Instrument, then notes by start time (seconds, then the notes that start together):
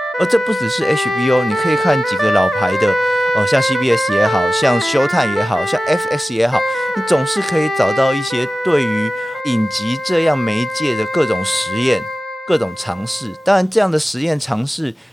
oboe
Already playing: D5
0.14 B4
0.81 G4
1.51 A4
2.03 B4
2.19 D5
2.53 B4
2.72 C5
2.87 B4
3.56 C5
3.74 B4
3.91 C5
4.09 D5
4.26 A4
4.63 G4
4.82 E4
4.99 F4
5.36 A4
5.56 G4
5.75 A4
6.52 C5
6.75 B4
6.95 A4
7.36 G4
8.30 B4
9.34 C5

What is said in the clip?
而这不只是 HBO，你可以看几个老牌的，哦、呃，像 CBS 也好，像 Showtime 也好，像 FX 也好，你总是可以找到一些对于 影集这样媒介的各种实验、各种尝试。当然，这样的实验尝试